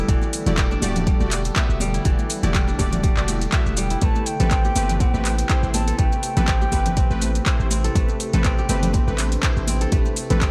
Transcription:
Already playing: D3 G3 A3 B3 D4 E4 A4
0.08 E1 E3 A3 F#4 G4 D5, kick, closed hi-hat, shaker
0.22 muted conga, shaker
0.33 open hi-hat, shaker
0.46 E1 A3 E4 F#4 G4 D5, closed hi-hat, low conga, shaker
0.57 G3, kick, clap, closed hi-hat, muted conga, shaker
0.71 D4, high conga, shaker
0.82 D1 G3 A3 F#4 G4 D5, open hi-hat, high conga, shaker
0.96 closed hi-hat, low conga, shaker
1.07 G3, kick, closed hi-hat, muted conga, high conga, shaker
1.20 E1 A3 F#4 G4 D5, high conga, shaker
1.31 clap, open hi-hat, shaker
1.44 closed hi-hat, muted conga, shaker
1.56 A3 B3 F#4 G4 E5, kick, clap, closed hi-hat, shaker
1.69 E1, shaker
1.80 G3, open hi-hat, muted conga, high conga, shaker
1.94 E4, closed hi-hat, shaker
2.05 E1 E3 A3 F#4 G4 D5, kick, closed hi-hat, shaker
2.19 muted conga, shaker
2.30 open hi-hat, shaker
2.43 E1 A3 E4 F#4 G4 D5, closed hi-hat, high conga, low conga, shaker
2.54 G3, kick, clap, closed hi-hat, muted conga, shaker
2.67 D4, high conga, shaker
2.79 D1 G3 A3 F#4 G4 D5, kick, open hi-hat, high conga, shaker
2.92 closed hi-hat, low conga, shaker
3.03 G3, kick, closed hi-hat, muted conga, shaker
3.17 E1 A3 F#4 G4 D5, clap, shaker
3.28 open hi-hat, high conga, shaker
3.42 closed hi-hat, muted conga, shaker
3.52 A3 B3 F#4 G4 E5 G5, kick, clap, closed hi-hat, shaker
3.58 E5
3.66 E1, shaker
3.77 G3 G5, open hi-hat, muted conga, shaker
3.90 E4, closed hi-hat, shaker
4.01 A1 C3 A3 C4 G4 B4 A5 B5, kick, closed hi-hat, shaker
4.15 muted conga, shaker
4.26 G5, open hi-hat, shaker
4.40 A1 A3 C4 G4 A4 B4, closed hi-hat, low conga, shaker
4.51 C4, kick, clap, closed hi-hat, muted conga, shaker
4.65 G4, high conga, shaker
4.76 G1 A3 C4 G4 B4, open hi-hat, high conga, shaker
4.89 closed hi-hat, low conga, shaker
5.00 C4 F#5, kick, closed hi-hat, muted conga, high conga, shaker
5.11 A1 A3 C4 G4 B4 G5, high conga, shaker
5.25 clap, open hi-hat, shaker
5.39 closed hi-hat, muted conga, shaker
5.49 A3 C4 E4 G4 C5, kick, clap, closed hi-hat, shaker
5.63 A1, shaker
5.73 C4 A5, open hi-hat, muted conga, high conga, shaker
5.88 A4, closed hi-hat, shaker
5.98 A1 A3 C4 G4 B4 G5, kick, closed hi-hat, shaker
6.12 muted conga, shaker
6.23 open hi-hat, shaker
6.37 A1 A3 C4 G4 A4 B4, closed hi-hat, high conga, low conga, shaker
6.48 C4, kick, clap, closed hi-hat, muted conga, shaker
6.61 G4, high conga, shaker
6.72 G1 A3 C4 G4 B4, kick, open hi-hat, high conga, shaker
6.86 closed hi-hat, low conga, shaker
6.97 C4, kick, closed hi-hat, muted conga, shaker
7.10 A1 A3 C4 G4 B4, shaker
7.22 open hi-hat, high conga, shaker
7.35 closed hi-hat, muted conga, shaker
7.46 A3 C4 E4 G4 C5, kick, clap, closed hi-hat, shaker
7.60 A1, shaker
7.71 C4, open hi-hat, muted conga, shaker
7.84 A4, closed hi-hat, shaker
7.95 A1 A3 C4 D4 G4 B4, kick, closed hi-hat, shaker
8.09 muted conga, shaker
8.20 open hi-hat, shaker
8.33 A1 A3 C4 G4 A4 B4, closed hi-hat, low conga, shaker
8.44 C4, kick, clap, closed hi-hat, muted conga, shaker
8.58 G4, high conga, shaker
8.69 G1 A3 C4 G4 B4, open hi-hat, high conga, shaker
8.83 closed hi-hat, low conga, shaker
8.93 C4, kick, closed hi-hat, muted conga, high conga, shaker
9.07 A1 A3 C4 G4 B4, high conga, shaker
9.18 clap, open hi-hat, shaker
9.32 closed hi-hat, muted conga, shaker
9.43 A3 C4 E4 G4 C5, kick, clap, closed hi-hat, shaker
9.57 A1, shaker
9.67 C4, open hi-hat, muted conga, high conga, shaker
9.81 A4, closed hi-hat, shaker
9.92 A1 A3 C4 G4 B4, kick, closed hi-hat, shaker
10.05 muted conga, shaker
10.16 open hi-hat, shaker
10.30 A1 A3 C4 G4 A4 B4, closed hi-hat, high conga, low conga, shaker
10.41 C4, kick, clap, closed hi-hat, muted conga, shaker

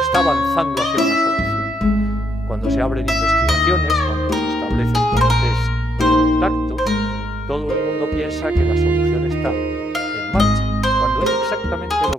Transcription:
Already playing: D#2 C5
0.11 C#2 C#3 C#5
0.77 D#5
0.96 C#4 E4 E5
1.39 G#1
1.81 G#1 G#3
2.64 C#4 E4
3.08 E5
3.46 D#2 D#3 D#5
3.90 C5
4.29 A#3 D#4 G4 A#4
4.70 A#1
4.95 G#4
5.12 A#1 A#3
5.17 A#4
5.21 C5
5.30 A#4
5.98 A#3 D#4 G4 C5
6.78 C5
6.84 G#1 G#3 A#4
7.68 D#4 G#4 A#4 C5
8.12 D#2
8.42 F4
8.55 D#2 D#3
9.31 D#4
9.45 G#4 A#4 C5
9.95 F5
10.34 G#1 G#3
10.40 D#5
10.83 C5
11.21 G4 G#4 C5
11.26 A#4
11.64 D#2
11.91 G#4
12.04 D#3 C5
12.08 D#2

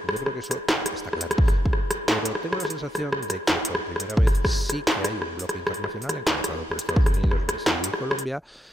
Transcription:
0.09 cross-stick
0.16 open hi-hat
0.26 cross-stick
0.44 open hi-hat
0.51 cross-stick, closed hi-hat
0.68 cross-stick, snare
0.86 cross-stick, closed hi-hat
1.13 cross-stick
1.21 closed hi-hat
1.31 cross-stick, closed hi-hat
1.38 kick
1.48 cross-stick, open hi-hat
1.65 kick
1.73 cross-stick
1.91 cross-stick, closed hi-hat
2.08 cross-stick, snare
2.25 closed hi-hat
2.35 cross-stick
2.53 cross-stick
2.60 open hi-hat
2.65 cross-stick
2.70 closed hi-hat
2.95 cross-stick, open hi-hat
3.13 cross-stick
3.22 open hi-hat
3.30 cross-stick, closed hi-hat
3.47 snare
3.65 closed hi-hat
3.75 cross-stick
3.96 cross-stick, closed hi-hat
4.10 closed hi-hat
4.17 kick
4.27 cross-stick, open hi-hat
4.35 open hi-hat
4.45 kick, cross-stick
4.69 cross-stick, closed hi-hat
4.87 cross-stick, snare
5.04 cross-stick, closed hi-hat
5.22 cross-stick
5.39 open hi-hat
5.49 cross-stick, closed hi-hat
5.67 cross-stick
5.74 open hi-hat
5.84 cross-stick
6.02 open hi-hat
6.09 cross-stick, closed hi-hat
6.27 cross-stick, snare
6.44 cross-stick, closed hi-hat
6.71 cross-stick
6.79 closed hi-hat
6.89 cross-stick, closed hi-hat
6.96 kick
7.06 cross-stick, open hi-hat
7.14 open hi-hat
7.24 kick
7.31 cross-stick
7.49 cross-stick, closed hi-hat
7.66 cross-stick, snare
7.84 closed hi-hat
7.94 cross-stick
8.11 cross-stick
8.19 open hi-hat

